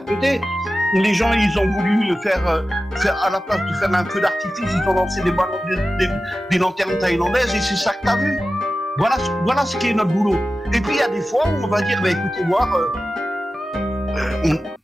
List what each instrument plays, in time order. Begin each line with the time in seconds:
0.07 upright bass F2, ukulele D#4 F4 G#4 C5
0.41 ukulele D#4 F4 C5, pedal steel guitar C6
0.65 ukulele D#4 F4 G#4 C5, pedal steel guitar A#5
0.99 ukulele D#4 F4 C5
1.21 upright bass C2, ukulele D#4 F4 G#4 C5, pedal steel guitar G#5
1.55 upright bass C2, ukulele D#4 F4 C5, pedal steel guitar G5
1.78 ukulele D#4 F4 G#4 C5
2.15 pedal steel guitar F5
2.35 upright bass C2, ukulele D#4 G4 A#4 C5
2.69 ukulele D#4 G4 C5, pedal steel guitar G#5
2.91 ukulele D#4 G4 A#4 C5
2.96 pedal steel guitar G5
3.25 ukulele D#4 G4 C5
3.47 upright bass G2, ukulele D#4 G4 A#4 C5
3.51 pedal steel guitar F5
3.81 upright bass G2, ukulele D#4 G4 C5
4.05 ukulele D#4 G4 A#4 C5
4.09 pedal steel guitar D#5
4.46 pedal steel guitar D5
4.61 upright bass G1, ukulele D#4 G4 C5 D#5
4.67 pedal steel guitar G5
4.96 ukulele D#4 G4 D#5
5.18 ukulele D#4 G4 C5 D#5
5.23 pedal steel guitar D#5
5.53 ukulele D#4 G4 D#5
5.75 upright bass G1, ukulele F4 G4 B4 D5, pedal steel guitar F5
6.09 upright bass D2, ukulele F4 G4 D5
6.32 ukulele F4 G4 B4 D5
6.88 upright bass C2, ukulele D#4 G4 C5 D5, nylon-string guitar A#4
7.23 ukulele D#4 G4 D5, pedal steel guitar G#5
7.45 ukulele D#4 G4 C5 D5
7.49 pedal steel guitar G5
7.81 ukulele D#4 G4 D5
8.03 upright bass G2, ukulele D#4 G4 C5 D5, pedal steel guitar D#5
8.37 upright bass G2, ukulele D#4 G4 D5
8.41 pedal steel guitar D5
8.61 ukulele D#4 G4 C5 D5
8.99 pedal steel guitar C5
9.16 upright bass F2, ukulele D#4 F4 G#4 C5, nylon-string guitar G#4
9.53 ukulele D#4 F4 C5
9.74 ukulele D#4 F4 G#4 C5, nylon-string guitar G4
10.08 ukulele D#4 F4 C5, nylon-string guitar F4
10.31 upright bass C2, ukulele D#4 F4 G#4 C5, nylon-string guitar G#4
10.65 upright bass C2, ukulele D#4 F4 C5
10.87 ukulele D#4 F4 G#4 C5, nylon-string guitar A#4
11.33 nylon-string guitar G#4
11.44 upright bass G2, ukulele D4 F4 G4 B4, nylon-string guitar B4
11.78 ukulele D4 F4 B4, pedal steel guitar G#5
12.01 ukulele D4 F4 G4 B4
12.06 pedal steel guitar G5
12.36 ukulele D4 F4 B4
12.50 pedal steel guitar F5
12.57 upright bass D2, ukulele D4 F4 G4 B4
12.62 pedal steel guitar D5
12.94 upright bass D2, ukulele D4 F4 B4, pedal steel guitar F5
13.16 ukulele D4 F4 G4 B4
13.54 pedal steel guitar D#5
13.73 upright bass C2, ukulele D#4 G4 C5 D#5, nylon-string guitar C5
14.08 ukulele D#4 G4 D#5
14.31 ukulele D#4 G4 C5 D#5, nylon-string guitar C5
14.65 ukulele D#4 G4 D#5